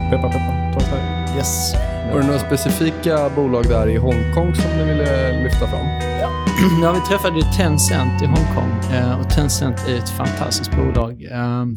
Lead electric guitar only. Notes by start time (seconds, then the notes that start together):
Already playing: G5
0.81 F#5
1.74 E5
4.60 D#5
5.54 F#5
6.24 C6
6.48 B5
7.42 A5